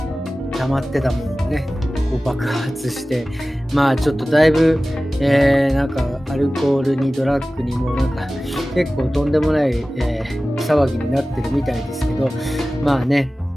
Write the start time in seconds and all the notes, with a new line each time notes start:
Already playing: F#1 B3 C#4 E4 A#4
0.11 F#2 D#5
0.24 B3 C#4 E4 F#4 E5, closed hi-hat
0.38 F#1 B3 C#4 E4 A#4
0.53 F#4, snare, closed hi-hat
0.68 F#1 D#5
0.82 C#5, closed hi-hat
0.96 C#2 C#4 D#5
1.10 E5, kick, snare, closed hi-hat
1.25 F#2 D5
1.39 F#2 E4 D#5, kick, closed hi-hat
1.54 C#5, kick
1.67 G#1 B4, mid tom
1.82 B3 C#4 E4 F#4 A#4, kick
1.95 A#1 D#4 G#4, kick, closed hi-hat, splash
2.25 A#1 C4 D#4 F4 G#4, closed hi-hat
2.39 A#2 C4 D#4 F4 G#4
2.53 F4, snare, closed hi-hat
2.83 closed hi-hat
2.96 C4
3.12 snare, closed hi-hat
3.26 A#1
3.39 D#4, closed hi-hat
3.54 A#1
3.69 snare, closed hi-hat
3.83 C4 D#4 F4 G#4
3.97 A#1 D#4, kick, closed hi-hat
4.12 A#2
4.26 C4 D#4 F4 A#4, closed hi-hat
4.41 A#1 C4 D#4 F4 A#4
4.54 F4, snare, closed hi-hat
4.69 A#1
4.84 D#5, snare, closed hi-hat
4.97 F2 C4
5.03 G#4
5.12 C5, kick, closed hi-hat
5.27 A#2 D#5
5.41 A#2 D#4 E5, kick, closed hi-hat
5.45 F5
5.56 muted fingered electric bass stroke
5.70 A#1, kick, closed hi-hat
5.84 C4 D#4 F4 G#4
5.98 F#1 E4, kick, closed hi-hat
6.27 F#1 B3 C#4 E4 G#4, closed hi-hat
6.42 F#2 B3 C#4 E4 G#4
6.55 F#4, snare, closed hi-hat
6.85 closed hi-hat
6.98 C#4
7.14 closed hi-hat
7.28 F#1
7.42 E4, closed hi-hat
7.57 F#1 A#5
7.71 B5, closed hi-hat
7.85 B3 C#4 E4 A#4 C#6
7.97 F#1 E4 B5, kick, closed hi-hat
8.12 F#2 A#5
8.20 F#5
8.29 B3 C#4 E4 G#4 E5, snare, closed hi-hat
8.42 F#1 B3 C#4 E4 G#4
8.56 F#4 B4, snare, closed hi-hat
8.71 F#1 E5
8.86 D#5, closed hi-hat
9.00 C#2 C#4 E5
9.15 C#5, kick, closed hi-hat
9.29 F#2 A#4
9.43 F#2 E4 A#4, kick, closed hi-hat
9.47 B4
9.58 muted fingered electric bass stroke
9.72 A1, kick, snare, closed hi-hat
9.87 B3 C#4 E4 A#4
9.99 A#1 C3 F3 G#3 A#3 D#4, kick, closed hi-hat
10.29 A#1 C4 D#4 F4 G#4, closed hi-hat
10.43 A#2 C4 D#4 F4 G#4
10.47 D5
10.58 F4 D#5, snare, closed hi-hat
10.76 G#4
10.87 C5, closed hi-hat
11.01 C4 D#5
11.16 F5, closed hi-hat
11.30 A#1 G#5
11.44 D#4 A#5, closed hi-hat
11.59 A#1
11.63 F#5
11.74 F5, snare, closed hi-hat
11.87 C4 D#4 F4 A#4
12.01 A#1 D#4, kick, closed hi-hat
12.16 A#2
12.30 C4 D#4 F4 A#4, closed hi-hat
12.44 A#1 C4 D#4 F4 A#4
12.59 F4, snare, closed hi-hat
12.72 A#1
12.88 closed hi-hat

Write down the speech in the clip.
溜まってたものがね、こう爆発して、まあちょっとだいぶ、えー、なんかアルコールにドラッグにもうなんか結構とんでもない、えー、騒ぎになってるみたいですけどまあね